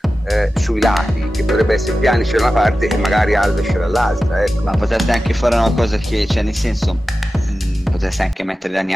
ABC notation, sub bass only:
X:1
M:4/4
L:1/16
Q:"Swing 16ths" 1/4=115
K:G#m
V:1 name="Sub bass" clef=bass
z2 G,,, z3 G,,, z3 G,,, z2 G,,, G,,, z | z2 G,,, z3 G,,, z3 G,,, z2 G,,, G,,, z | z2 G,,, z3 G,,, z3 G,,, z2 G,,, G,,, z | z2 G,,, z3 G,,, z3 G,,, z2 G,,, G,,, z |]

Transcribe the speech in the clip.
eh, sui lati, che potrebbe essere Pjanic da una parte e magari Alves dall'altra. Ecco. Ma potreste anche fare una cosa che, cioè nel senso, mh, potresti anche mettere Dani